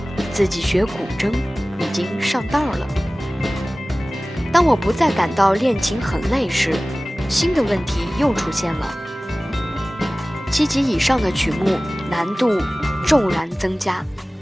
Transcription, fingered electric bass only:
0, 0, Header, 1, 2, 480
1, 0, Start_track
1, 0, Tempo, 469116
1, 1366, Time_signature, 7, 3, 24, 8
1, 13714, End_track
2, 0, Start_track
2, 0, Title_t, "Fingered electric bass"
2, 0, Program_c, 0, 33
2, 0, Note_on_c, 0, 29, 79
2, 475, Note_off_c, 0, 29, 0
2, 650, Note_on_c, 0, 29, 73
2, 831, Note_off_c, 0, 29, 0
2, 1126, Note_on_c, 0, 35, 84
2, 1307, Note_off_c, 0, 35, 0
2, 1364, Note_on_c, 0, 36, 76
2, 1546, Note_off_c, 0, 36, 0
2, 1605, Note_on_c, 0, 43, 77
2, 2329, Note_off_c, 0, 43, 0
2, 2564, Note_on_c, 0, 36, 85
2, 2744, Note_off_c, 0, 36, 0
2, 2795, Note_on_c, 0, 36, 79
2, 2978, Note_off_c, 0, 36, 0
2, 3033, Note_on_c, 0, 40, 87
2, 3216, Note_off_c, 0, 40, 0
2, 3278, Note_on_c, 0, 36, 79
2, 3822, Note_off_c, 0, 36, 0
2, 3986, Note_on_c, 0, 36, 83
2, 4171, Note_off_c, 0, 36, 0
2, 4472, Note_on_c, 0, 40, 89
2, 4654, Note_off_c, 0, 40, 0
2, 4712, Note_on_c, 0, 33, 86
2, 4893, Note_off_c, 0, 33, 0
2, 4950, Note_on_c, 0, 40, 80
2, 5676, Note_off_c, 0, 40, 0
2, 5909, Note_on_c, 0, 33, 82
2, 6091, Note_off_c, 0, 33, 0
2, 6155, Note_on_c, 0, 35, 85
2, 6334, Note_off_c, 0, 35, 0
2, 6392, Note_on_c, 0, 36, 87
2, 6572, Note_off_c, 0, 36, 0
2, 6630, Note_on_c, 0, 36, 73
2, 7174, Note_off_c, 0, 36, 0
2, 7352, Note_on_c, 0, 36, 77
2, 7532, Note_off_c, 0, 36, 0
2, 7821, Note_on_c, 0, 35, 79
2, 8005, Note_off_c, 0, 35, 0
2, 8068, Note_on_c, 0, 33, 74
2, 8250, Note_off_c, 0, 33, 0
2, 8308, Note_on_c, 0, 33, 67
2, 9037, Note_off_c, 0, 33, 0
2, 9510, Note_on_c, 0, 33, 75
2, 9693, Note_off_c, 0, 33, 0
2, 9752, Note_on_c, 0, 33, 81
2, 9934, Note_off_c, 0, 33, 0
2, 9992, Note_on_c, 0, 33, 75
2, 10084, Note_off_c, 0, 33, 0
2, 10223, Note_on_c, 0, 33, 79
2, 10592, Note_off_c, 0, 33, 0
2, 10715, Note_on_c, 0, 33, 84
2, 11080, Note_off_c, 0, 33, 0
2, 11198, Note_on_c, 0, 33, 79
2, 11380, Note_off_c, 0, 33, 0
2, 11442, Note_on_c, 0, 38, 81
2, 11623, Note_off_c, 0, 38, 0
2, 11685, Note_on_c, 0, 38, 79
2, 12414, Note_off_c, 0, 38, 0
2, 12887, Note_on_c, 0, 38, 83
2, 13069, Note_off_c, 0, 38, 0
2, 13130, Note_on_c, 0, 38, 87
2, 13311, Note_off_c, 0, 38, 0
2, 13367, Note_on_c, 0, 38, 72
2, 13458, Note_off_c, 0, 38, 0
2, 13603, Note_on_c, 0, 38, 89
2, 13714, Note_off_c, 0, 38, 0
2, 13714, End_track
0, 0, End_of_file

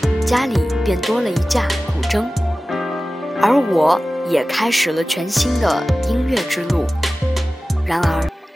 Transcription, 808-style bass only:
0, 0, Header, 1, 2, 480
1, 0, Start_track
1, 0, Tempo, 666667
1, 24, Time_signature, 4, 2, 24, 8
1, 5966, End_track
2, 0, Start_track
2, 0, Title_t, "808-style bass"
2, 0, Program_c, 0, 38
2, 24, Note_on_c, 0, 38, 107
2, 229, Note_off_c, 0, 38, 0
2, 398, Note_on_c, 0, 36, 87
2, 694, Note_off_c, 0, 36, 0
2, 982, Note_on_c, 0, 38, 93
2, 1303, Note_off_c, 0, 38, 0
2, 1358, Note_on_c, 0, 38, 87
2, 1564, Note_off_c, 0, 38, 0
2, 1704, Note_on_c, 0, 38, 95
2, 1819, Note_off_c, 0, 38, 0
2, 3864, Note_on_c, 0, 38, 109
2, 4070, Note_off_c, 0, 38, 0
2, 4239, Note_on_c, 0, 36, 98
2, 4535, Note_off_c, 0, 36, 0
2, 4822, Note_on_c, 0, 38, 94
2, 5144, Note_off_c, 0, 38, 0
2, 5199, Note_on_c, 0, 38, 92
2, 5404, Note_off_c, 0, 38, 0
2, 5545, Note_on_c, 0, 38, 93
2, 5660, Note_off_c, 0, 38, 0
2, 5784, Note_on_c, 0, 36, 104
2, 5966, Note_off_c, 0, 36, 0
2, 5966, End_track
0, 0, End_of_file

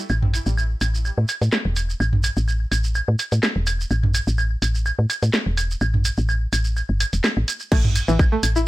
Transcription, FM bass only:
0, 0, Header, 1, 2, 480
1, 0, Start_track
1, 0, Tempo, 476190
1, 99, Time_signature, 4, 2, 24, 8
1, 8748, End_track
2, 0, Start_track
2, 0, Title_t, "FM bass"
2, 0, Program_c, 0, 39
2, 99, Note_on_c, 0, 33, 100
2, 401, Note_off_c, 0, 33, 0
2, 467, Note_on_c, 0, 33, 94
2, 761, Note_off_c, 0, 33, 0
2, 818, Note_on_c, 0, 33, 79
2, 1121, Note_off_c, 0, 33, 0
2, 1186, Note_on_c, 0, 45, 79
2, 1262, Note_off_c, 0, 45, 0
2, 1426, Note_on_c, 0, 45, 83
2, 1502, Note_off_c, 0, 45, 0
2, 1666, Note_on_c, 0, 28, 91
2, 1961, Note_off_c, 0, 28, 0
2, 2018, Note_on_c, 0, 33, 96
2, 2320, Note_off_c, 0, 33, 0
2, 2387, Note_on_c, 0, 33, 96
2, 2681, Note_off_c, 0, 33, 0
2, 2738, Note_on_c, 0, 33, 77
2, 3041, Note_off_c, 0, 33, 0
2, 3107, Note_on_c, 0, 45, 82
2, 3183, Note_off_c, 0, 45, 0
2, 3347, Note_on_c, 0, 45, 80
2, 3423, Note_off_c, 0, 45, 0
2, 3587, Note_on_c, 0, 28, 91
2, 3881, Note_off_c, 0, 28, 0
2, 3938, Note_on_c, 0, 33, 98
2, 4240, Note_off_c, 0, 33, 0
2, 4306, Note_on_c, 0, 33, 96
2, 4601, Note_off_c, 0, 33, 0
2, 4658, Note_on_c, 0, 33, 79
2, 4960, Note_off_c, 0, 33, 0
2, 5026, Note_on_c, 0, 45, 78
2, 5103, Note_off_c, 0, 45, 0
2, 5267, Note_on_c, 0, 45, 83
2, 5343, Note_off_c, 0, 45, 0
2, 5508, Note_on_c, 0, 28, 90
2, 5801, Note_off_c, 0, 28, 0
2, 5858, Note_on_c, 0, 33, 104
2, 6161, Note_off_c, 0, 33, 0
2, 6227, Note_on_c, 0, 33, 101
2, 6521, Note_off_c, 0, 33, 0
2, 6578, Note_on_c, 0, 33, 78
2, 6881, Note_off_c, 0, 33, 0
2, 6948, Note_on_c, 0, 31, 82
2, 7105, Note_off_c, 0, 31, 0
2, 7188, Note_on_c, 0, 28, 81
2, 7263, Note_off_c, 0, 28, 0
2, 7428, Note_on_c, 0, 33, 100
2, 7503, Note_off_c, 0, 33, 0
2, 7779, Note_on_c, 0, 33, 105
2, 8081, Note_off_c, 0, 33, 0
2, 8147, Note_on_c, 0, 33, 96
2, 8441, Note_off_c, 0, 33, 0
2, 8499, Note_on_c, 0, 33, 83
2, 8748, Note_off_c, 0, 33, 0
2, 8748, End_track
0, 0, End_of_file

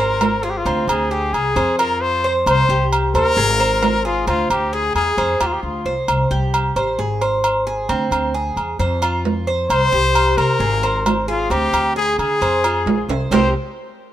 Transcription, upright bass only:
0, 0, Header, 1, 2, 480
1, 0, Start_track
1, 0, Tempo, 452148
1, 699, Time_signature, 4, 2, 24, 8
1, 14998, End_track
2, 0, Start_track
2, 0, Title_t, "Upright bass"
2, 0, Program_c, 0, 32
2, 0, Note_on_c, 0, 32, 100
2, 651, Note_off_c, 0, 32, 0
2, 695, Note_on_c, 0, 38, 116
2, 925, Note_off_c, 0, 38, 0
2, 930, Note_on_c, 0, 38, 101
2, 1390, Note_off_c, 0, 38, 0
2, 1411, Note_on_c, 0, 36, 83
2, 1643, Note_off_c, 0, 36, 0
2, 1655, Note_on_c, 0, 41, 114
2, 2575, Note_off_c, 0, 41, 0
2, 2614, Note_on_c, 0, 36, 119
2, 2845, Note_off_c, 0, 36, 0
2, 2853, Note_on_c, 0, 36, 96
2, 3313, Note_off_c, 0, 36, 0
2, 3335, Note_on_c, 0, 39, 92
2, 3565, Note_off_c, 0, 39, 0
2, 3574, Note_on_c, 0, 32, 110
2, 4494, Note_off_c, 0, 32, 0
2, 4533, Note_on_c, 0, 38, 113
2, 4764, Note_off_c, 0, 38, 0
2, 4776, Note_on_c, 0, 38, 90
2, 5233, Note_off_c, 0, 38, 0
2, 5255, Note_on_c, 0, 40, 90
2, 5485, Note_off_c, 0, 40, 0
2, 5492, Note_on_c, 0, 41, 108
2, 5724, Note_off_c, 0, 41, 0
2, 5738, Note_on_c, 0, 39, 80
2, 5955, Note_off_c, 0, 39, 0
2, 5975, Note_on_c, 0, 38, 78
2, 6193, Note_off_c, 0, 38, 0
2, 6215, Note_on_c, 0, 36, 77
2, 6433, Note_off_c, 0, 36, 0
2, 6455, Note_on_c, 0, 36, 102
2, 6685, Note_off_c, 0, 36, 0
2, 6695, Note_on_c, 0, 36, 93
2, 7152, Note_off_c, 0, 36, 0
2, 7175, Note_on_c, 0, 33, 87
2, 7404, Note_off_c, 0, 33, 0
2, 7417, Note_on_c, 0, 32, 99
2, 8334, Note_off_c, 0, 32, 0
2, 8376, Note_on_c, 0, 38, 107
2, 8604, Note_off_c, 0, 38, 0
2, 8611, Note_on_c, 0, 38, 99
2, 9070, Note_off_c, 0, 38, 0
2, 9092, Note_on_c, 0, 40, 91
2, 9322, Note_off_c, 0, 40, 0
2, 9335, Note_on_c, 0, 41, 106
2, 10253, Note_off_c, 0, 41, 0
2, 10293, Note_on_c, 0, 36, 107
2, 10522, Note_off_c, 0, 36, 0
2, 10536, Note_on_c, 0, 36, 94
2, 10992, Note_off_c, 0, 36, 0
2, 11012, Note_on_c, 0, 48, 93
2, 11242, Note_off_c, 0, 48, 0
2, 11249, Note_on_c, 0, 32, 108
2, 12170, Note_off_c, 0, 32, 0
2, 12210, Note_on_c, 0, 38, 120
2, 12440, Note_off_c, 0, 38, 0
2, 12451, Note_on_c, 0, 38, 102
2, 12909, Note_off_c, 0, 38, 0
2, 12934, Note_on_c, 0, 50, 87
2, 13163, Note_off_c, 0, 50, 0
2, 13177, Note_on_c, 0, 41, 111
2, 13633, Note_off_c, 0, 41, 0
2, 13652, Note_on_c, 0, 34, 86
2, 13870, Note_off_c, 0, 34, 0
2, 13891, Note_on_c, 0, 36, 84
2, 14110, Note_off_c, 0, 36, 0
2, 14128, Note_on_c, 0, 36, 98
2, 14355, Note_off_c, 0, 36, 0
2, 14998, End_track
0, 0, End_of_file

